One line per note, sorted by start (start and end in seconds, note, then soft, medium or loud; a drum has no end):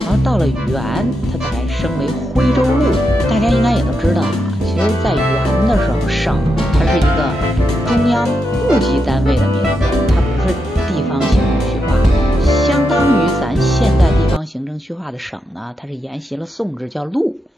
0.10 0.52 C2 medium
0.10 0.29 C3 soft
0.10 0.29 E3 soft
0.10 0.30 B3 soft
0.10 0.30 D4 medium
0.10 kick soft
0.10 open hi-hat soft
0.39 0.57 C3 medium
0.39 0.58 E3 medium
0.39 0.58 B3 medium
0.39 0.58 D4 medium
0.39 closed hi-hat soft
0.55 0.66 C#2 medium
0.55 0.63 E4 medium
0.55 0.63 B4 medium
0.55 0.63 C5 medium
0.55 0.63 D5 medium
0.66 0.93 G1 medium
0.66 0.85 C3 medium
0.66 0.85 E3 medium
0.66 0.86 B3 medium
0.66 0.86 D4 medium
0.66 kick soft
0.66 open hi-hat soft
0.84 1.21 G3 medium
0.84 1.21 B3 soft
0.84 1.21 D4 soft
0.84 1.22 E4 medium
0.95 1.21 C#2 medium
0.95 1.13 C3 medium
0.95 1.13 E3 medium
0.95 1.14 B3 medium
0.95 1.14 D4 medium
0.95 cross-stick medium
0.95 closed hi-hat soft
1.12 open hi-hat soft
1.23 1.49 E1 medium
1.23 1.41 C3 soft
1.23 1.41 E3 soft
1.23 1.42 B3 soft
1.23 1.43 D4 soft
1.23 kick soft
1.23 open hi-hat soft
1.40 1.48 E4 medium
1.40 1.48 B4 medium
1.40 1.48 C5 medium
1.40 1.48 D5 medium
1.51 1.78 B1 medium
1.51 1.69 C3 medium
1.51 1.70 E3 medium
1.51 1.70 B3 medium
1.51 1.70 D4 medium
1.51 closed hi-hat soft
1.68 2.06 E4 medium
1.68 2.06 B4 medium
1.68 2.06 C5 medium
1.68 2.06 E5 medium
1.68 open hi-hat soft
1.79 2.33 G1 medium
1.79 1.97 C3 medium
1.79 1.98 E3 medium
1.79 1.98 B3 medium
1.79 1.99 D4 medium
1.79 kick soft
1.79 open hi-hat soft
1.95 2.33 G3 medium
1.95 2.33 B3 medium
1.95 2.34 D4 medium
1.95 2.34 E4 medium
2.08 2.26 C3 medium
2.08 2.26 E3 medium
2.08 2.26 B3 medium
2.08 2.27 D4 medium
2.08 cross-stick medium
2.08 closed hi-hat soft
2.35 2.89 C2 medium
2.35 2.53 C3 soft
2.35 2.54 E3 medium
2.35 2.51 G3 soft
2.35 2.51 B3 soft
2.35 2.55 B3 soft
2.35 2.51 C4 soft
2.35 2.51 D4 soft
2.35 2.55 D4 soft
2.35 2.77 E4 medium
2.35 2.51 E4 medium
2.35 2.77 B4 medium
2.35 2.77 C5 medium
2.35 2.77 D5 medium
2.35 kick soft
2.35 open hi-hat soft
2.55 2.60 E3 medium
2.55 2.60 B3 medium
2.55 2.60 D4 medium
2.55 2.60 G4 medium
2.63 2.82 C3 medium
2.63 2.82 E3 medium
2.63 2.92 G3 medium
2.63 2.83 B3 medium
2.63 2.83 D4 medium
2.63 2.92 D4 medium
2.63 2.92 E4 medium
2.63 2.92 A4 medium
2.63 closed hi-hat soft
2.80 2.91 G3 medium
2.80 2.91 B3 medium
2.80 2.91 C4 soft
2.80 2.91 D4 medium
2.80 2.88 E4 medium
2.80 2.91 E4 medium
2.80 2.88 B4 medium
2.80 2.88 C5 medium
2.80 2.88 D5 medium
2.80 open hi-hat soft
2.91 3.18 G1 medium
2.91 3.10 C3 soft
2.91 3.10 E3 soft
2.91 3.11 B3 medium
2.91 3.21 B3 medium
2.91 3.11 D4 soft
2.91 3.21 E4 medium
2.91 3.21 G4 medium
2.91 3.21 D5 loud
2.91 kick soft
2.91 snare soft
2.91 open hi-hat soft
3.08 kick medium
3.19 3.46 C#2 medium
3.19 3.38 C3 medium
3.19 3.39 E3 medium
3.19 3.39 B3 medium
3.19 3.39 D4 medium
3.19 cross-stick medium
3.19 closed hi-hat soft
3.24 3.48 G3 medium
3.24 3.48 D4 medium
3.24 3.49 E4 medium
3.24 3.48 C5 loud
3.37 open hi-hat soft
3.47 3.89 C2 medium
3.47 3.66 C3 soft
3.47 3.66 E3 soft
3.47 3.67 A#3 soft
3.47 3.67 D4 soft
3.47 kick soft
3.47 open hi-hat soft
3.51 3.66 A#3 medium
3.51 3.66 E4 medium
3.51 3.66 G4 medium
3.51 3.65 C5 loud
3.69 3.78 G3 medium
3.69 3.78 A#3 medium
3.69 3.78 D4 medium
3.69 3.78 F4 medium
3.75 3.93 C3 medium
3.75 3.94 E3 medium
3.75 3.94 A#3 medium
3.75 3.95 D4 medium
3.75 closed hi-hat medium
3.80 4.30 G3 medium
3.80 4.30 A#3 medium
3.80 4.30 D4 medium
3.80 4.30 E4 medium
3.91 4.03 A#1 medium
3.91 open hi-hat soft
4.03 4.57 G2 medium
4.03 4.22 C3 soft
4.03 4.23 E3 soft
4.03 4.45 G3 soft
4.03 4.45 A#3 soft
4.03 4.23 A#3 soft
4.03 4.45 C4 soft
4.03 4.46 D4 soft
4.03 4.23 D4 medium
4.03 4.46 E4 medium
4.03 kick soft
4.03 open hi-hat soft
4.21 4.29 E4 medium
4.21 4.29 A#4 medium
4.21 4.29 C5 medium
4.21 4.29 D5 medium
4.21 snare soft
4.32 4.50 C3 medium
4.32 4.51 E3 medium
4.32 4.51 A#3 medium
4.32 4.51 D4 medium
4.32 cross-stick medium
4.32 closed hi-hat medium
4.49 open hi-hat soft
4.60 5.02 F2 medium
4.60 4.78 F3 medium
4.60 4.75 G3 medium
4.60 4.75 A3 medium
4.60 4.75 B3 medium
4.60 4.79 B3 soft
4.60 4.76 C4 medium
4.60 4.76 E4 medium
4.60 4.79 E4 medium
4.60 4.80 A4 medium
4.60 kick soft
4.60 open hi-hat soft
4.77 4.89 G3 medium
4.77 4.89 C4 medium
4.77 4.87 E4 medium
4.77 4.85 G4 medium
4.77 4.85 A4 medium
4.77 4.89 A4 medium
4.77 4.85 B4 medium
4.77 4.85 E5 loud
4.88 5.06 F3 medium
4.88 5.17 A3 medium
4.88 5.07 B3 medium
4.88 5.17 E4 medium
4.88 5.07 E4 medium
4.88 5.17 G4 medium
4.88 5.07 A4 medium
4.88 5.17 B4 medium
4.88 closed hi-hat medium
5.05 5.15 C3 medium
5.16 5.69 C2 medium
5.16 5.34 F3 soft
5.16 5.35 B3 medium
5.16 5.43 C4 medium
5.16 5.35 E4 medium
5.16 5.43 G4 medium
5.16 5.43 A4 loud
5.16 5.36 A4 medium
5.16 5.43 E5 loud
5.16 kick soft
5.16 open hi-hat soft
5.44 5.62 F3 medium
5.44 5.60 G3 medium
5.44 5.60 A3 medium
5.44 5.62 B3 medium
5.44 5.60 B3 medium
5.44 5.73 C4 medium
5.44 5.60 C4 medium
5.44 5.63 E4 medium
5.44 5.61 E4 medium
5.44 5.73 G4 medium
5.44 5.63 A4 medium
5.44 5.73 A4 medium
5.44 5.73 D5 loud
5.44 cross-stick medium
5.44 closed hi-hat soft
5.61 open hi-hat soft
5.71 6.26 A1 medium
5.71 5.90 A2 soft
5.71 5.90 G3 soft
5.71 5.91 A#3 soft
5.71 5.91 C#4 medium
5.71 kick soft
5.71 open hi-hat soft
5.75 5.90 A#3 medium
5.75 5.89 E4 medium
5.75 5.89 G4 medium
5.75 5.89 D5 medium
5.92 6.02 G3 medium
5.92 6.02 C#4 medium
5.92 6.02 E4 medium
5.92 6.02 A4 medium
6.00 6.18 A2 medium
6.00 6.58 E3 medium
6.00 6.19 G3 medium
6.00 6.19 A#3 medium
6.00 6.19 C#4 medium
6.00 6.58 C#4 medium
6.00 6.58 G4 medium
6.00 closed hi-hat soft
6.04 6.59 A#3 medium
6.17 open hi-hat soft
6.28 6.63 E1 medium
6.28 6.46 A2 soft
6.28 6.47 G3 medium
6.28 6.48 A#3 medium
6.28 6.48 C#4 soft
6.28 mid tom soft
6.46 mid tom medium
6.57 6.75 A2 medium
6.57 6.75 G3 medium
6.57 6.75 A#3 medium
6.57 6.76 C#4 medium
6.57 6.85 G4 medium
6.57 6.85 A4 medium
6.57 6.85 A#4 medium
6.57 6.85 C#5 medium
6.57 snare medium
6.66 6.74 A#1 medium
6.73 6.83 C#2 medium
6.73 6.84 F3 medium
6.73 6.84 A3 soft
6.73 6.84 C4 soft
6.73 6.85 D4 medium
6.73 6.85 E4 medium
6.73 kick medium
6.73 crash medium
6.84 7.38 D2 medium
6.84 7.02 D3 soft
6.84 7.03 F3 soft
6.84 7.04 C4 soft
6.84 7.04 E4 soft
6.84 7.01 E4 medium
6.84 6.96 F4 medium
6.84 7.01 A4 medium
6.84 6.96 C5 medium
6.84 7.02 C5 medium
6.84 6.96 D5 medium
6.84 6.96 E5 medium
6.84 7.02 G5 loud
6.84 kick soft
7.01 7.28 C4 medium
7.01 7.28 E4 medium
7.01 7.28 A4 medium
7.01 7.28 F5 loud
7.01 kick medium
7.01 ride medium
7.12 7.30 D3 soft
7.12 7.31 F3 medium
7.12 7.31 C4 medium
7.12 7.32 E4 medium
7.30 7.41 C4 medium
7.30 7.41 F4 medium
7.30 7.41 A4 medium
7.30 7.41 E5 medium
7.30 open hi-hat soft
7.39 7.94 A1 medium
7.39 7.58 D3 soft
7.39 7.58 F3 soft
7.39 7.59 C4 medium
7.39 7.49 C4 medium
7.39 7.59 E4 medium
7.39 7.49 F4 medium
7.39 7.49 A4 medium
7.39 7.49 E5 loud
7.39 kick soft
7.39 open hi-hat soft
7.57 7.95 F3 medium
7.57 7.95 A3 medium
7.57 7.95 C4 medium
7.57 7.84 C4 medium
7.57 7.95 D4 medium
7.57 7.95 E4 medium
7.57 7.84 F4 medium
7.57 7.84 A4 medium
7.57 7.84 D5 medium
7.57 kick medium
7.69 7.87 D3 medium
7.69 7.87 F3 medium
7.69 7.87 C4 medium
7.69 7.88 E4 medium
7.69 cross-stick medium
7.69 closed hi-hat medium
7.85 8.13 D4 medium
7.85 7.93 G4 medium
7.85 7.93 A4 medium
7.85 8.13 A4 medium
7.85 7.93 B4 medium
7.85 8.14 B4 medium
7.85 7.93 D5 loud
7.85 8.14 E5 medium
7.85 open hi-hat soft
7.95 8.50 G1 medium
7.95 8.14 G3 soft
7.95 8.15 B3 soft
7.95 8.15 F4 soft
7.95 8.16 A4 soft
7.95 kick soft
7.95 open hi-hat soft
8.14 8.24 B3 medium
8.14 8.24 F4 medium
8.14 8.24 A4 medium
8.14 8.24 D5 medium
8.24 8.42 G3 medium
8.24 8.41 A3 medium
8.24 8.43 B3 medium
8.24 8.41 D4 medium
8.24 8.43 F4 medium
8.24 8.41 F4 medium
8.24 8.43 A4 medium
8.24 8.41 C5 medium
8.24 closed hi-hat medium
8.42 8.70 A3 medium
8.42 8.70 D4 medium
8.42 8.70 F4 medium
8.42 8.71 B4 loud
8.42 open hi-hat soft
8.52 9.06 B1 medium
8.52 8.70 G3 soft
8.52 8.71 B3 soft
8.52 8.71 F4 medium
8.52 8.72 A4 medium
8.52 kick soft
8.52 open hi-hat soft
8.69 9.06 G3 medium
8.69 9.06 A3 medium
8.69 9.06 B3 medium
8.69 8.76 B3 medium
8.69 9.06 D4 medium
8.69 9.07 F4 medium
8.69 8.76 F4 medium
8.69 8.77 G4 medium
8.69 8.77 A4 medium
8.69 8.76 A4 medium
8.69 8.77 B4 medium
8.69 8.75 D5 medium
8.69 8.77 F5 medium
8.80 8.98 G3 medium
8.80 9.02 A3 medium
8.80 8.98 B3 medium
8.80 9.02 D4 medium
8.80 9.02 F4 medium
8.80 8.99 F4 medium
8.80 8.99 A4 medium
8.80 9.02 B4 medium
8.80 cross-stick medium
8.80 closed hi-hat soft
8.97 open hi-hat soft
9.08 9.34 C2 medium
9.08 9.26 C3 soft
9.08 9.27 E3 soft
9.08 9.23 G3 medium
9.08 9.24 B3 soft
9.08 9.27 B3 soft
9.08 9.24 C4 medium
9.08 9.24 D4 medium
9.08 9.28 D4 soft
9.08 9.24 E4 medium
9.08 kick soft
9.08 open hi-hat soft
9.25 9.31 F3 medium
9.25 9.31 B3 medium
9.25 9.31 D4 medium
9.25 9.31 A4 medium
9.36 9.63 G2 medium
9.36 9.54 C3 medium
9.36 9.55 E3 medium
9.36 9.63 G3 medium
9.36 9.55 B3 medium
9.36 9.62 D4 medium
9.36 9.55 D4 medium
9.36 9.63 E4 medium
9.36 9.63 B4 medium
9.36 closed hi-hat medium
9.53 open hi-hat soft
9.64 9.90 G1 medium
9.64 9.82 C3 soft
9.64 9.83 E3 medium
9.64 9.83 B3 soft
9.64 9.73 D4 medium
9.64 9.84 D4 medium
9.64 9.72 G4 medium
9.64 9.72 B4 medium
9.64 9.72 E5 loud
9.64 kick soft
9.64 open hi-hat soft
9.81 10.07 B3 medium
9.81 10.07 E4 medium
9.81 10.07 G4 medium
9.81 9.89 B4 medium
9.81 9.88 C5 medium
9.81 9.89 D5 medium
9.81 10.07 D5 medium
9.81 9.89 E5 medium
9.81 kick soft
9.92 10.18 A1 medium
9.92 10.10 C3 medium
9.92 10.10 E3 medium
9.92 10.07 G3 medium
9.92 10.07 B3 medium
9.92 10.11 B3 medium
9.92 10.07 C4 medium
9.92 10.08 D4 medium
9.92 10.11 D4 medium
9.92 10.08 E4 medium
9.92 cross-stick medium
9.92 closed hi-hat soft
10.08 10.36 F3 medium
10.08 10.36 B3 medium
10.08 10.36 D4 medium
10.08 10.37 A4 medium
10.08 kick medium
10.08 ride medium
10.19 10.46 B1 medium
10.19 10.37 B2 soft
10.19 10.38 F3 soft
10.19 10.39 A3 soft
10.19 10.39 D4 soft
10.37 10.63 F3 medium
10.37 10.63 B3 medium
10.37 10.63 D4 medium
10.37 10.63 G4 medium
10.48 10.74 D#2 medium
10.48 10.66 B2 medium
10.48 10.66 F3 medium
10.48 10.66 A3 medium
10.48 10.67 D4 medium
10.48 closed hi-hat medium
10.64 11.21 B2 medium
10.64 11.21 D3 medium
10.64 11.21 E3 medium
10.64 11.21 G#3 medium
10.64 11.21 B3 medium
10.64 11.21 D4 medium
10.64 11.21 G#4 medium
10.64 open hi-hat soft
10.75 11.29 E2 medium
10.75 10.94 E3 soft
10.75 10.95 B3 medium
10.75 10.95 D4 soft
10.75 10.88 G#4 medium
10.75 10.88 B4 medium
10.75 10.88 D5 medium
10.75 10.88 E5 medium
10.75 kick soft
10.75 open hi-hat soft
10.80 10.96 G#4 soft
10.93 11.19 E3 medium
10.93 11.20 G#3 medium
10.93 11.20 B3 medium
10.93 11.20 D4 medium
10.93 11.20 E4 medium
11.05 11.22 E3 medium
11.05 11.23 B3 medium
11.05 11.23 D4 medium
11.05 11.23 G#4 medium
11.20 11.58 G3 medium
11.20 11.58 A3 medium
11.20 11.58 B3 medium
11.20 11.58 C4 medium
11.20 11.28 G4 medium
11.20 11.58 G4 medium
11.20 11.28 A4 medium
11.20 11.28 C5 medium
11.20 11.28 E5 loud
11.20 snare medium
11.32 11.85 A1 medium
11.32 11.50 A2 soft
11.32 11.75 C3 medium
11.32 11.75 E3 medium
11.32 11.51 G3 soft
11.32 11.75 G3 medium
11.32 11.51 C4 soft
11.32 11.52 E4 soft
11.32 kick medium
11.32 crash medium
11.36 11.76 E3 medium
11.36 11.76 A3 medium
11.36 11.76 C4 medium
11.36 11.76 G4 medium
11.59 11.77 A2 medium
11.59 11.78 G3 medium
11.59 11.78 C4 medium
11.59 11.79 E4 medium
11.59 closed hi-hat soft
11.79 11.90 G3 medium
11.79 11.89 B3 medium
11.79 11.90 C4 medium
11.79 11.90 E4 medium
11.79 11.90 B4 medium
11.88 12.41 E1 medium
11.88 12.06 A2 medium
11.88 12.05 E3 medium
11.88 12.06 G3 medium
11.88 12.07 C4 soft
11.88 12.06 C4 medium
11.88 kick soft
11.88 open hi-hat soft
11.92 12.07 A3 medium
11.92 12.08 E4 medium
11.92 12.07 E4 medium
11.92 12.07 G4 medium
11.92 12.07 C5 loud
12.04 12.33 E3 medium
12.04 12.31 G3 medium
12.04 12.34 G3 medium
12.04 12.31 A3 medium
12.04 12.31 B3 medium
12.04 12.31 C4 medium
12.04 12.34 D4 medium
12.04 12.31 E4 medium
12.04 kick medium
12.04 crash medium
12.09 12.35 C4 medium
12.09 12.35 G4 medium
12.09 12.35 A4 medium
12.09 12.35 D5 loud
12.17 12.34 A2 medium
12.17 12.34 G3 medium
12.17 12.35 C4 medium
12.17 12.35 E4 medium
12.32 12.45 E3 medium
12.32 12.70 F3 medium
12.32 12.45 G3 medium
12.32 12.70 A3 medium
12.32 12.46 A3 medium
12.32 12.70 C4 medium
12.32 12.45 C4 medium
12.32 12.70 D4 medium
12.32 12.70 G4 medium
12.32 12.46 G4 medium
12.32 open hi-hat soft
12.36 12.46 E4 medium
12.36 12.46 C5 medium
12.44 12.97 D2 medium
12.44 12.62 D3 soft
12.44 12.86 F3 loud
12.44 12.62 A3 soft
12.44 12.86 A3 loud
12.44 12.63 C4 soft
12.44 12.87 C4 medium
12.44 12.86 D4 loud
12.44 12.63 F4 soft
12.44 12.87 F4 medium
12.44 12.87 A4 medium
12.44 12.87 D5 loud
12.44 kick soft
12.44 open hi-hat soft
12.72 12.90 D3 medium
12.72 12.90 A3 medium
12.72 12.91 C4 medium
12.72 12.91 F4 medium
12.72 closed hi-hat soft
12.89 13.41 B3 loud
12.89 13.41 D4 medium
12.89 13.41 F4 medium
12.89 13.41 A4 medium
12.89 13.41 B4 medium
12.89 13.41 F5 loud
12.89 open hi-hat soft
12.99 13.52 G1 medium
12.99 13.17 G3 medium
12.99 13.18 B3 soft
12.99 13.18 F4 medium
12.99 13.19 A4 medium
12.99 kick soft
12.99 open hi-hat medium
13.16 13.53 G3 medium
13.16 13.53 A3 soft
13.16 13.53 B3 medium
13.16 13.54 D4 soft
13.16 13.54 F4 medium
13.27 13.45 G3 medium
13.27 13.46 B3 medium
13.27 13.46 F4 medium
13.27 13.46 A4 medium
13.27 cross-stick medium
13.27 closed hi-hat medium
13.55 14.08 C2 medium
13.55 13.97 A2 medium
13.55 13.73 C3 soft
13.55 13.97 E3 medium
13.55 13.98 E3 medium
13.55 13.97 G3 medium
13.55 13.74 G3 soft
13.55 13.74 A3 soft
13.55 13.98 A3 medium
13.55 13.98 C4 medium
13.55 13.75 E4 soft
13.55 13.98 G4 loud
13.55 kick soft
13.55 open hi-hat medium
13.83 14.01 C3 medium
13.83 14.01 G3 medium
13.83 14.02 A3 medium
13.83 14.02 E4 medium
13.83 snare soft
13.83 closed hi-hat medium
14.00 14.28 E3 medium
14.00 14.28 G3 medium
14.00 14.28 A3 medium
14.00 14.28 B3 medium
14.00 14.29 E4 medium
14.00 14.28 G4 medium
14.00 14.29 B4 medium
14.00 kick medium
14.00 crash medium
14.10 14.36 G1 medium
14.10 14.28 C3 soft
14.10 14.29 G3 medium
14.10 14.30 A3 medium
14.10 14.30 E4 medium
14.28 14.36 G3 medium
14.28 14.36 A3 medium
14.28 14.36 C4 medium
14.28 14.36 E4 medium
14.28 14.36 G4 medium
14.28 14.36 C5 medium
14.28 snare soft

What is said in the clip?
然后到了元，它才升为徽州路。大家应该也都知道哈，其实，在元的时候，省它是一个中央部级单位的名字，它不是地方行政区划。相当于咱现在地方行政区划的省呢，它是沿袭了宋制，叫路，